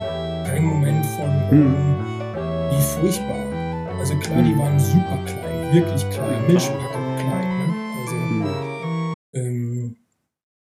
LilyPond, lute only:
<<
  \new Staff \with { instrumentName = "Lute" } { \time 3/4 \key a \mixolydian \tempo 4 = 79 <a cis' g'>2 <a d' fis'>4 | <a cis' g'>2 <a d' fis'>4 | <b d' e'>2 <a cis' g'>4 | \key a \dorian <a e' a'>2 <ais e' g'>4 | }
  \new Staff \with { instrumentName = "Lute" } { \clef bass \time 3/4 \key a \mixolydian e,8 fis,8 a,8 g,8 fis,8 a,8 | e,8 d,8 r8 e,8 fis,8 d,8 | g,8 fis,8 e,8 g,8 a,8 cis8 | \key a \dorian c8 fis8 a8 e8 cis8 e8 | }
>>